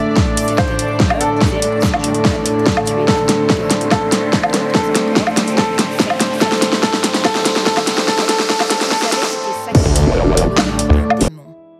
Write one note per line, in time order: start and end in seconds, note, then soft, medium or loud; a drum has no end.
0.00 9.71 A2 medium
0.00 9.71 D3 medium
0.00 9.71 A3 medium
0.00 3.04 D4 medium
0.00 9.33 D4 medium
0.00 9.33 A4 medium
0.00 3.06 D5 medium
0.00 9.33 D5 medium
0.00 0.50 E5 loud
0.00 9.33 A5 medium
0.00 riser medium
0.16 kick medium
0.16 snare medium
0.37 closed hi-hat medium
0.48 closed hi-hat soft
0.58 1.12 C5 medium
0.58 kick loud
0.58 snare medium
0.58 low woodblock medium
0.79 closed hi-hat medium
1.00 kick loud
1.00 snare medium
1.10 low woodblock medium
1.20 3.00 A4 medium
1.20 closed hi-hat medium
1.41 kick medium
1.41 snare medium
1.62 closed hi-hat medium
1.83 kick medium
1.83 snare medium
1.94 low woodblock medium
2.04 closed hi-hat medium
2.14 closed hi-hat soft
2.25 kick loud
2.25 snare medium
2.46 closed hi-hat medium
2.66 kick loud
2.66 snare medium
2.77 low woodblock medium
2.87 closed hi-hat medium
3.08 9.71 C4 medium
3.08 3.83 A4 medium
3.08 9.73 C5 medium
3.08 kick medium
3.08 snare medium
3.29 snare medium
3.29 closed hi-hat medium
3.50 kick medium
3.50 snare medium
3.71 snare medium
3.71 closed hi-hat medium
3.81 closed hi-hat soft
3.91 4.67 A4 medium
3.91 kick loud
3.91 snare medium
3.91 low woodblock medium
4.12 snare medium
4.12 closed hi-hat medium
4.33 kick loud
4.33 snare medium
4.43 low woodblock medium
4.54 snare medium
4.54 closed hi-hat medium
4.75 5.50 A4 medium
4.75 kick loud
4.75 snare medium
4.95 snare medium
4.95 closed hi-hat medium
5.16 kick medium
5.16 snare medium
5.27 low woodblock medium
5.37 snare medium
5.37 closed hi-hat medium
5.48 closed hi-hat soft
5.58 6.33 A4 medium
5.58 kick loud
5.58 snare medium
5.79 snare medium
5.79 closed hi-hat medium
6.00 kick loud
6.00 snare medium
6.10 low woodblock medium
6.20 snare medium
6.20 closed hi-hat medium
6.41 6.81 A4 loud
6.41 kick medium
6.41 snare medium
6.52 snare medium
6.62 snare medium
6.62 closed hi-hat medium
6.73 snare medium
6.83 7.23 A4 loud
6.83 kick loud
6.83 snare loud
6.93 snare medium
7.04 snare loud
7.04 closed hi-hat medium
7.14 snare medium
7.14 closed hi-hat soft
7.25 7.65 A4 loud
7.25 kick loud
7.25 snare medium
7.25 low woodblock medium
7.35 snare medium
7.46 snare loud
7.46 closed hi-hat medium
7.56 snare medium
7.66 8.06 A4 loud
7.66 kick loud
7.66 snare loud
7.77 snare medium
7.77 low woodblock medium
7.87 snare loud
7.87 closed hi-hat medium
7.98 snare medium
8.08 8.27 A4 loud
8.08 kick medium
8.08 snare loud
8.18 snare loud
8.29 8.48 A4 loud
8.29 snare loud
8.29 closed hi-hat medium
8.39 snare medium
8.50 8.69 A4 loud
8.50 kick medium
8.50 snare loud
8.60 snare medium
8.60 low woodblock medium
8.70 8.90 A4 loud
8.70 snare loud
8.70 closed hi-hat medium
8.81 snare medium
8.81 closed hi-hat soft
8.91 9.11 A4 loud
8.91 kick loud
8.91 snare loud
9.02 snare loud
9.12 9.32 A4 loud
9.12 snare loud
9.12 closed hi-hat medium
9.23 snare loud
9.75 9.84 D2 loud
9.75 11.28 A2 medium
9.75 11.28 D3 medium
9.75 11.28 A3 medium
9.75 11.28 D4 medium
9.75 11.28 D5 medium
9.75 kick loud
9.75 crash loud
9.75 impact medium
9.85 10.04 D2 medium
9.96 closed hi-hat medium
10.06 10.46 E1 loud
10.37 closed hi-hat medium
10.58 snare loud
10.58 clap medium
10.58 low woodblock medium
10.79 closed hi-hat medium
10.89 10.98 D2 loud
11.10 low woodblock medium
11.21 11.28 F1 loud
11.21 open hi-hat medium